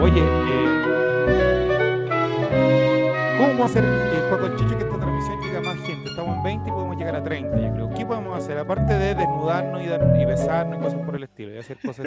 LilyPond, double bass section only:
\new Staff \with { instrumentName = "Double bass section" } { \clef bass \time 3/4 \key b \major \tempo 4 = 145 dis,4 r2 | \key fis \minor b,,4 r2 | bis,,4 r2 | b,,4 r4 a,,4 |
cis,4 r2 | fis,,4 r2 | a,,4 r2 | cis,4 r2 |
e,,4 r2 | }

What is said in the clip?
Oye, eh, ¿cómo vamos a hacer, eh, Juaco el Checho, que esta transmisión llegue a más gente? Estamos en 20 y podemos llegar a 30, yo creo. ¿Qué podemos hacer? Aparte de desnudarnos y, dar- y besarnos y cosas por el estilo, y hacer cosas